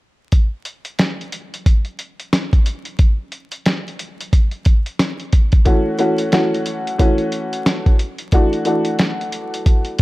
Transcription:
0.32 kick, closed hi-hat
0.65 closed hi-hat
0.85 closed hi-hat
0.99 snare, closed hi-hat
1.21 closed hi-hat
1.32 closed hi-hat
1.54 closed hi-hat
1.66 kick, closed hi-hat
1.85 closed hi-hat
1.99 closed hi-hat
2.20 closed hi-hat
2.33 snare, closed hi-hat
2.53 kick, closed hi-hat
2.66 closed hi-hat
2.85 closed hi-hat
2.99 kick, closed hi-hat
3.32 closed hi-hat
3.52 closed hi-hat
3.66 snare, closed hi-hat
3.88 closed hi-hat
3.99 closed hi-hat
4.20 closed hi-hat
4.33 kick, closed hi-hat
4.51 closed hi-hat
4.65 kick, closed hi-hat
4.86 closed hi-hat
4.99 snare, closed hi-hat
5.20 closed hi-hat
5.33 kick, closed hi-hat
5.52 kick, closed hi-hat
5.65 upright piano E3 A3 C#4 F#4, kick, closed hi-hat
5.98 upright piano E3 A3 C#4 F#4, closed hi-hat
6.18 closed hi-hat
6.32 upright piano E3 A3 C#4 F#4, snare, closed hi-hat
6.54 closed hi-hat
6.66 closed hi-hat
6.87 closed hi-hat
6.98 upright piano E3 A3 C#4 F#4, kick, closed hi-hat
7.18 closed hi-hat
7.32 closed hi-hat
7.53 closed hi-hat
7.66 snare, closed hi-hat
7.86 kick, closed hi-hat
7.99 closed hi-hat
8.18 closed hi-hat
8.32 upright piano E3 A3 D4 F#4, kick, closed hi-hat
8.53 closed hi-hat
8.65 upright piano E3 A3 D4 F#4, closed hi-hat
8.85 closed hi-hat
8.99 snare, closed hi-hat
9.21 closed hi-hat
9.32 closed hi-hat
9.54 closed hi-hat
9.66 kick, closed hi-hat
9.85 closed hi-hat

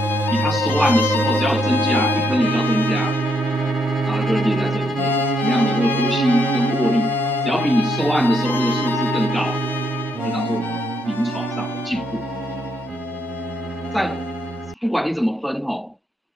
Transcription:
Already playing: cello G#2, viola D#4, violin C5 G#5
0.27 violin A#5
0.70 violin C6
1.14 violin A#5
1.56 violin G#5
2.41 cello C3, violin G#4 D#5
4.97 cello C#3, viola C#4, violin F5
5.39 violin G5
5.81 violin G#5
6.26 violin G5
6.70 violin F5
7.56 cello C3, viola D#4, violin G#4 G#5
8.00 violin A#5
8.45 violin C6
8.87 violin A#5
9.30 violin D#5
10.19 cello A#2, viola C#4, violin A#4 F5
10.62 violin G5
11.06 cello B2, viola D4, violin F4 A5
11.51 violin G5
11.95 cello C2, viola C#4, violin A#4 E5
12.89 cello F2, viola C4, violin G#4 E5
13.85 violin F5

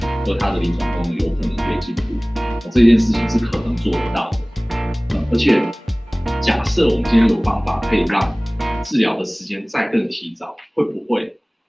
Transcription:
0.01 fingered electric bass C2, clean electric guitar A#3 D#4 F4 A#4, closed hi-hat
0.25 closed hi-hat
0.40 fingered electric bass A1, kick, cross-stick, closed hi-hat
0.64 closed hi-hat
0.80 fingered electric bass G1, clean electric guitar A#3 D#4 F4 A#4, closed hi-hat
1.04 closed hi-hat
1.20 fingered electric bass F1, kick, closed hi-hat
1.43 closed hi-hat
1.58 fingered electric bass F1, clean electric guitar A#3 D#4 F4 A#4, closed hi-hat
1.82 closed hi-hat
1.97 fingered electric bass A1, kick, cross-stick, closed hi-hat
2.22 closed hi-hat
2.36 clean electric guitar A#3 D#4 F4 A#4, closed hi-hat
2.61 closed hi-hat
2.76 fingered electric bass A#1, kick, closed hi-hat
3.00 closed hi-hat
3.14 fingered electric bass A#1, clean electric guitar F3 A#3 D4 A4, closed hi-hat
3.38 closed hi-hat
3.53 fingered electric bass A1, kick, cross-stick, closed hi-hat
3.77 closed hi-hat
3.93 clean electric guitar F3 A#3 D4 A4, closed hi-hat
4.17 closed hi-hat
4.32 kick, closed hi-hat
4.56 fingered electric bass A1, closed hi-hat
4.70 fingered electric bass A#1, clean electric guitar F3 A#3 D4 A4, closed hi-hat
4.94 closed hi-hat
5.10 fingered electric bass D2, kick, cross-stick, closed hi-hat
5.35 closed hi-hat
5.48 clean electric guitar F3 A#3 D4 A4, closed hi-hat
5.73 closed hi-hat
5.88 kick, closed hi-hat
6.12 fingered electric bass F1, closed hi-hat
6.26 fingered electric bass C2, clean electric guitar A#3 D#4 F4 A#4, closed hi-hat
6.51 closed hi-hat
6.66 fingered electric bass A1, kick, cross-stick, closed hi-hat
6.90 closed hi-hat
7.04 fingered electric bass G1, clean electric guitar A#3 D#4 F4 A#4, closed hi-hat
7.29 closed hi-hat
7.44 fingered electric bass F1, kick, closed hi-hat
7.67 closed hi-hat
7.82 fingered electric bass F1, clean electric guitar A#3 D#4 F4 A#4, closed hi-hat
8.07 closed hi-hat
8.21 fingered electric bass A1, kick, cross-stick, closed hi-hat
8.46 closed hi-hat
8.59 clean electric guitar A#3 D#4 F4 A#4, closed hi-hat
8.85 closed hi-hat

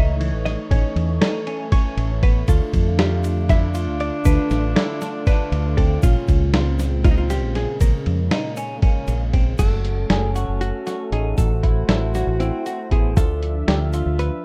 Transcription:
Already playing: fingered electric bass C#2, analog synth pad E3 A3 C#5, clean electric guitar D#4, alto saxophone D#4, hollow-body jazz guitar E5
0.20 clean electric guitar E3, ride
0.33 fingered electric bass A1
0.45 hollow-body jazz guitar D#5, snare, ride
0.71 fingered electric bass A1, clean electric guitar C#4, hollow-body jazz guitar C#5, kick, ride
0.96 fingered electric bass E2, ride
1.21 clean electric guitar D#4, hollow-body jazz guitar A4, snare, ride
1.47 clean electric guitar C#4, ride
1.72 clean electric guitar C#4, hollow-body jazz guitar C#5, kick, ride
1.97 fingered electric bass A1, ride
2.23 clean electric guitar B3, hollow-body jazz guitar B4, kick, ride
2.47 fingered electric bass D2, analog synth pad D3 A3 F4, alto saxophone D4, clean electric guitar F4, hollow-body jazz guitar A4, kick, ride, shaker
2.73 fingered electric bass F2, kick, ride, shaker
2.99 clean electric guitar F4, hollow-body jazz guitar G4, snare, ride
3.24 ride, shaker
3.49 clean electric guitar E4, hollow-body jazz guitar E5, kick, snare, ride, shaker
3.74 clean electric guitar F4, ride, shaker
3.88 fingered electric bass D2
4.00 hollow-body jazz guitar D5, ride
4.25 fingered electric bass D2, clean electric guitar D4, hollow-body jazz guitar B4, kick, ride, shaker
4.50 fingered electric bass A1, snare, ride, shaker
4.76 clean electric guitar E4, hollow-body jazz guitar A4, snare, ride
5.01 clean electric guitar D4, snare, ride, shaker
5.26 clean electric guitar D4, hollow-body jazz guitar B4, kick, snare, ride, shaker
5.52 fingered electric bass D2, ride
5.77 clean electric guitar C4, hollow-body jazz guitar A4, kick, ride
6.01 fingered electric bass A#1, analog synth pad A#2 C#3 G#3, alto saxophone C#4, clean electric guitar F4, hollow-body jazz guitar F4, kick, ride, shaker
6.28 fingered electric bass C#2, kick, ride, shaker
6.53 alto saxophone C4, clean electric guitar F4, snare, ride
6.79 snare, ride, shaker
7.04 clean electric guitar D#4, hollow-body jazz guitar F4, kick, ride, shaker
7.11 hollow-body jazz guitar D#4
7.18 hollow-body jazz guitar F4
7.30 clean electric guitar F4, hollow-body jazz guitar G4, snare, ride, shaker
7.43 fingered electric bass A#1
7.55 hollow-body jazz guitar G#4, snare, ride
7.81 fingered electric bass A#1, clean electric guitar C#3, hollow-body jazz guitar A#4, kick, ride, shaker
8.06 fingered electric bass F2, ride
8.31 clean electric guitar D#4, snare, ride
8.57 clean electric guitar C#4, ride, shaker
8.76 alto saxophone A3
8.82 alto saxophone A#3, clean electric guitar C#4, kick, ride
9.08 fingered electric bass A#1, ride, shaker
9.33 clean electric guitar C4, kick, ride
9.58 fingered electric bass F#1, analog synth pad A3 F#4 A4, alto saxophone C#4, clean electric guitar F#4, hollow-body jazz guitar A4, kick, closed hi-hat, crash, shaker
9.85 closed hi-hat
10.10 fingered electric bass F#1, clean electric guitar G#4, snare, closed hi-hat
10.35 clean electric guitar F#4, closed hi-hat, shaker
10.48 fingered electric bass F#1
10.61 hollow-body jazz guitar F#4, closed hi-hat, shaker
10.87 clean electric guitar F#4, snare, closed hi-hat, shaker
11.12 fingered electric bass A1, clean electric guitar D#4, hollow-body jazz guitar G#4, closed hi-hat
11.37 fingered electric bass A1, analog synth pad A3 E4 C5, alto saxophone F#4, hollow-body jazz guitar A4, kick, closed hi-hat, shaker
11.63 clean electric guitar E4, kick, closed hi-hat
11.89 fingered electric bass A1, clean electric guitar E4, hollow-body jazz guitar A4, snare, closed hi-hat
12.15 hollow-body jazz guitar F#4, snare, closed hi-hat, shaker
12.27 fingered electric bass A1
12.40 clean electric guitar C4, hollow-body jazz guitar E4, closed hi-hat, shaker
12.66 hollow-body jazz guitar F#4, closed hi-hat, shaker
12.91 fingered electric bass A1, clean electric guitar B3, alto saxophone E4, hollow-body jazz guitar G#4, kick, closed hi-hat
13.16 fingered electric bass D2, analog synth pad F3 D4 E5, alto saxophone D4, clean electric guitar F4, hollow-body jazz guitar A4, kick, closed hi-hat, shaker
13.43 closed hi-hat
13.67 fingered electric bass D2, alto saxophone F4, clean electric guitar G4, snare, closed hi-hat
13.93 clean electric guitar F4, closed hi-hat, shaker
14.06 fingered electric bass D2
14.19 hollow-body jazz guitar B4, closed hi-hat, shaker

